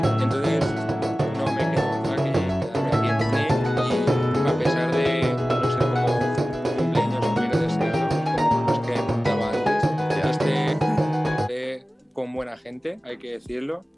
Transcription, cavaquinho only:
\new Staff \with { instrumentName = "Cavaquinho" } { \time 4/4 \key e \major \tempo 4 = 104 <fis' a' cis'' e''>16 <a' cis'' e''>16 r16 <a' cis'' e''>16 <fis' a' cis'' e''>16 <a' cis'' e''>8 <a' cis'' e''>16 <fis' a' cis'' e''>16 <a' cis'' e''>16 r16 <a' cis'' e''>16 <fis' a' cis'' e''>8 <fis' a' cis'' e''>16 <a' cis'' e''>16 | <fis' a' cis'' e''>16 <a' cis'' e''>16 r16 <a' cis'' e''>16 <fis' a' cis'' e''>16 <a' cis'' e''>8 <a' cis'' e''>16 <dis' a' b' dis''>16 <a' b' dis''>16 r16 <a' b' dis''>16 <dis' a' b' dis''>8 <dis' a' b' dis''>16 <a' b' dis''>16 | <dis' gis' b' e''>16 <gis' b' e''>16 <dis' gis' b' e''>16 r8 <gis' b' e''>16 <dis' gis' b' e''>16 <gis' b' e''>16 <dis' gis' b' e''>16 <gis' b' e''>16 r16 <gis' b' e''>8 <gis' b' e''>16 <dis' gis' b' e''>16 <gis' b' e''>16 | <gis' cis'' e'' ais''>16 <cis'' e'' ais''>16 <gis' cis'' e'' ais''>16 r8 <cis'' e'' ais''>16 <gis' cis'' e'' ais''>16 <cis'' e'' ais''>16 <dis' g' cis'' dis''>16 <g' cis'' dis''>16 r16 <g' cis'' dis''>8 <g' cis'' dis''>16 <dis' g' cis'' dis''>16 <g' cis'' dis''>16 |
<fis' gis' b' fis''>16 <gis' b' fis''>16 <fis' gis' b' fis''>16 r8 <gis' b' fis''>16 <fis' gis' b' fis''>16 <gis' b' fis''>16 <fis' gis' b' fis''>16 <gis' b' fis''>16 r16 <gis' b' fis''>8 <gis' b' fis''>16 <fis' gis' b' fis''>16 <gis' b' fis''>16 | }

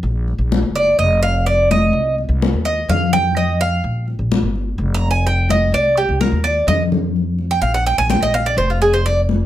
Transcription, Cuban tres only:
\new Staff \with { instrumentName = "Cuban tres" } { \time 4/4 \key c \minor \tempo 4 = 127 r4. d''8 ees''8 f''8 d''8 ees''8~ | ees''8 r4 ees''8 f''8 g''8 ees''8 f''8~ | f''8 r4. \tuplet 3/2 { r8 bes''8 aes''8 } g''8 ees''8 | d''8 g'8 bes'8 d''8 ees''8 r4 r16 g''16 |
f''16 fis''16 g''16 aes''16 g''16 ees''16 f''16 d''16 c''16 f'16 aes'16 c''16 d''8 r8 | }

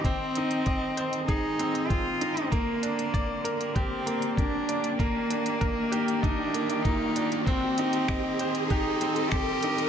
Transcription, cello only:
\new Staff \with { instrumentName = "Cello" } { \time 4/4 \key c \minor \tempo 4 = 97 c'2 ees'4 f'4 | bes2 c'4 d'4 | bes2 d'4 ees'4 | c'2 ees'4 g'4 | }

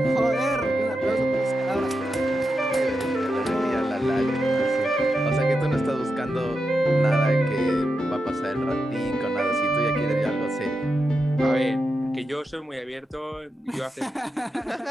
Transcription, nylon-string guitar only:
\new Staff \with { instrumentName = "Nylon-string guitar" } { \time 4/4 \key c \major \tempo 4 = 106 << { <g c' e'>16 <g c' e'>8. <g c' e'>8 r16 <g c' e'>8 <g c' e'>8. <g c' e'>8. <g c' e'>16~ | <g c' e'>16 r8 <g c' e'>8 <g c' e'>8. <a c' g'>8 <a c' g'>8 r16 <a c' g'>8. | <b d' g'>8 r16 <b d' g'>8 <b d' g'>8. <g c' e'>16 r16 <g c' e'>8 r16 <g c' e'>8. | <c' f' a'>8. <c' f' a'>8 <c' f' a'>8. <c' d' a'>16 r16 <c' d' a'>8. <c' d' a'>8. |
<b d' a'>8. <b d' a'>8. <b d' a'>16 r16 <b d' a'>8 r16 <b d' a'>8. <b d' a'>8 | <c c' e' g'>8 r2. r8 | } \\ { c4 g,4 c4 g,4 | c4 g,4 f4 c4 | g4 d4 a,4 e4 | d4 a,4 f4 c4 |
g4 d4 g4 d4 | r1 | } >> }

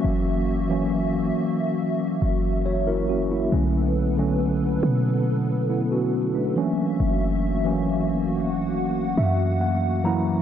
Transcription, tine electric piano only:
<<
  \new Staff \with { instrumentName = "Tine electric piano" } { \time 4/4 \key fis \phrygian \tempo 4 = 69 r2. <fis' cis''>16 <e' ais'>16 <cis' fis'>16 <ais e'>16~ | <ais e'>16 r2 r16 <b e'>16 <cis' fis'>8 <a d'>8 r16 | r2 r8 e''8 fis''8 ais''8 | }
  \new Staff \with { instrumentName = "Tine electric piano" } { \clef bass \time 4/4 \key fis \phrygian <e fis ais cis'>8. <e fis ais cis'>4.~ <e fis ais cis'>16 r4. | <d fis a cis'>8. <d fis a cis'>4.~ <d fis a cis'>16 r4 <e fis ais cis'>8~ | <e fis ais cis'>8. <e fis ais cis'>4.~ <e fis ais cis'>16 r4 <e fis ais e'>8 | }
>>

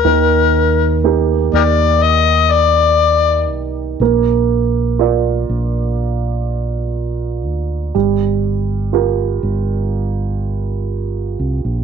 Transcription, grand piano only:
\new Staff \with { instrumentName = "Grand piano" } { \time 4/4 \key bes \major \tempo 4 = 61 ees4 <bes ees' g'>2. | bes4 <f' bes' d''>2. | g4 <f' g' bes'>2. | }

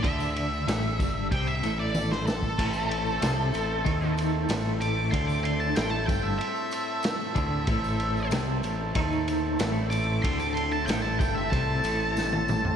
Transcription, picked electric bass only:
\new Staff \with { instrumentName = "Picked electric bass" } { \clef bass \time 4/4 \key a \minor \tempo 4 = 94 d,4 a,,8 g,,8 c,8 a,,4. | a,,4 c,8 a,,8 dis,4 a,,4 | d,4 a,,8 g,,8 r4. d,8 | a,,4 c,8 a,,8 dis,4 a,,4 |
d,4 a,,8 g,,8 c,8 a,,4. | }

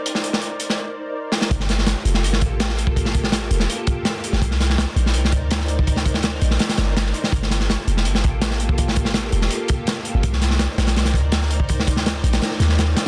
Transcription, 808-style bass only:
\new Staff \with { instrumentName = "808-style bass" } { \clef bass \time 4/4 \key g \minor \tempo 4 = 165 r1 | g,,4~ g,,16 r16 f,,8 g,,8 a,,4.~ | a,,4. f,,8 r4. r16 g,,16 | c,4~ c,16 r16 bes,,8 c,8 d,4.~ |
d,4. bes,,8 r8 g,,4 r8 | g,,4~ g,,16 r16 f,,8 g,,8 a,,4.~ | a,,4. f,,8 r4. r16 g,,16 | c,4~ c,16 r16 bes,,8 c,8 d,4.~ |
d,4. bes,,8 r8 ees,4 r8 | }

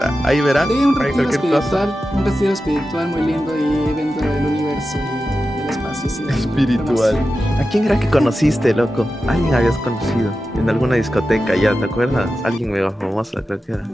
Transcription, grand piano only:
\new Staff \with { instrumentName = "Grand piano" } { \clef bass \time 4/4 \key g \major \tempo 4 = 115 <b,, b, d a b g'>8 r8 <b,, b, d a b g'>8 r8 <e, e g b g'>8 r8 <b,, b, e g b g'>8 r8 | <c, c e g c' g'>8 r8 <g,, g, e g c' g'>8 r8 <d, d e a d' fis'>8 r8 <a,, a, e a d' fis'>8 r8 | <g,, g, d a b g'>8 r8 <d, d a b g'>8 r8 <g,, g, d a b g'>8 r8 <d, d a b g'>8 r8 | <a,, a, e a c' g'>4. <e,, e, e a c' g'>8 <gis,, gis, e gis b gis'>8 r8 <gis,, gis, e gis b gis'>8 r8 |
<a,, a, e a c' g'>4. <e,, e, e a c' g'>8 <c, c e g c' g'>8 r8 <g,, g, e g c' g'>8 r8 | <d, d e a d' a'>4. <a,, a, e a d' a'>8 <a,, a, e b c' a'>8 r8 <e,, e, e b c' a'>8 r8 | }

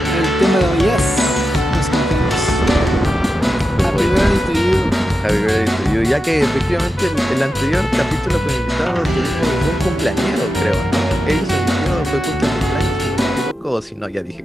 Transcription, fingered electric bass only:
\new Staff \with { instrumentName = "Fingered electric bass" } { \clef bass \time 4/4 \key d \major \tempo 4 = 160 d,4. d,8 a,,8 cis,4 cis,8 | d,4. b,,8 a,,8 cis,4 d,8 | e,8 r16 e,16 b,,8 d,2 r8 | fis,8. fis,4~ fis,16 fis8 fis,4 d,8~ |
d,8 r16 d,16 a,,8 fis,,2 r8 | g,,8. b,,4~ b,,16 g,8 b,,4 r8 | e,8 r16 e,16 b,,8 d,2 r8 | fis,8. fis,4~ fis,16 fis8 fis,4 d,8~ |
d,8 r16 d,16 a,,8 fis,,2 r8 | }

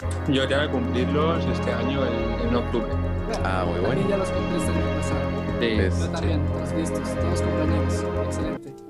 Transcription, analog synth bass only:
\new Staff \with { instrumentName = "Analog synth bass" } { \clef bass \time 3/4 \key des \lydian \tempo 4 = 63 f,8 f,8 f8 f,8 f,8 f,8 | f,8 f,8 f8 f,8 f,8 f,8 | f,8 f,8 f8 f,8 f,8 f,8 | }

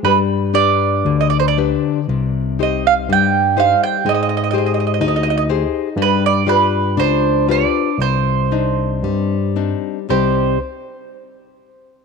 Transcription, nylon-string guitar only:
\new Staff \with { instrumentName = "Nylon-string guitar" } { \time 2/4 \key c \minor \tempo 4 = 60 g8 <d' g' b'>8 d8 <d' g' b'>8 | c8 <ees' g' c''>8 g8 <ees' g' c''>8 | aes8 <g' aes' c''>8 ees'8 <g' aes' c''>8 | g8 <f' g' d''>8 d'8 <f' g' b'>8 |
c8 <c' d' ees'>8 g8 <c' d' ees'>8 | <c g c' ees' g'>8 r4. | }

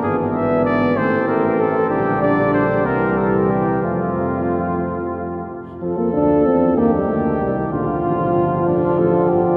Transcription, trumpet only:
\new Staff \with { instrumentName = "Trumpet" } { \time 6/8 \key f \major \tempo 4. = 63 gis'8 e''8 d''8 c''8 bes'8 a'8 | g'8 d''8 c''8 bes'8 a'8 g'8 | f'2~ f'8 r8 | a'4. g'4. |
f'2. | }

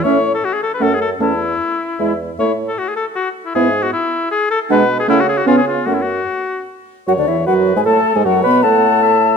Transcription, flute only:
\new Staff \with { instrumentName = "Flute" } { \time 3/4 \key a \major \tempo 4 = 154 e''8 r4. fis''8 r8 | a''8 r4. e''8 r8 | e''8 r2 r8 | e''8 r2 r8 |
\key fis \minor fis''8 r8 fis''8 r8 gis''8 r8 | fis''8 r2 r8 | fis''16 d''16 e''8 fis''8. gis''16 a''8. gis''16 | fis''8 b''8 a''2 | }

